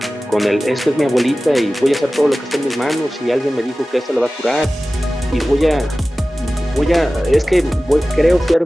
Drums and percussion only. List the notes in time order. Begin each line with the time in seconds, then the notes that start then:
0.03 clap, closed hi-hat
0.22 closed hi-hat
0.32 closed hi-hat
0.41 clap, closed hi-hat
0.61 open hi-hat
0.66 closed hi-hat
0.80 clap, closed hi-hat
0.99 closed hi-hat
1.09 closed hi-hat
1.18 clap, closed hi-hat
1.28 closed hi-hat
1.37 closed hi-hat
1.41 closed hi-hat
1.44 closed hi-hat
1.57 clap, closed hi-hat
1.76 clap, closed hi-hat
1.86 closed hi-hat
1.95 clap, closed hi-hat
2.14 clap, open hi-hat
2.19 closed hi-hat
2.33 clap, closed hi-hat
2.53 clap, closed hi-hat
2.63 closed hi-hat
2.72 clap, closed hi-hat
2.82 closed hi-hat
2.91 clap, closed hi-hat
2.94 closed hi-hat
2.97 closed hi-hat
4.26 high tom
4.36 high tom
4.55 mid tom
4.64 kick, closed hi-hat, crash
4.83 closed hi-hat
4.93 closed hi-hat
5.03 closed hi-hat
5.22 closed hi-hat
5.41 snare, closed hi-hat
5.61 closed hi-hat
5.71 closed hi-hat
5.80 closed hi-hat
5.90 closed hi-hat
5.99 kick, closed hi-hat, open hi-hat
6.05 closed hi-hat
6.18 kick, closed hi-hat
6.38 closed hi-hat
6.48 closed hi-hat
6.57 closed hi-hat
6.76 closed hi-hat
6.95 snare, closed hi-hat
7.14 closed hi-hat
7.25 closed hi-hat
7.34 kick, closed hi-hat
7.44 closed hi-hat
7.53 closed hi-hat, open hi-hat
7.59 closed hi-hat
7.72 kick, closed hi-hat
7.91 closed hi-hat
8.02 closed hi-hat
8.11 closed hi-hat
8.30 closed hi-hat
8.49 snare, closed hi-hat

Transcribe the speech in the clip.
con el, es que es mi abuelita y voy a hacer todo lo que está en mis manos y alguien me dijo que esto le va a curar y voy a, voy a, es que voy, creo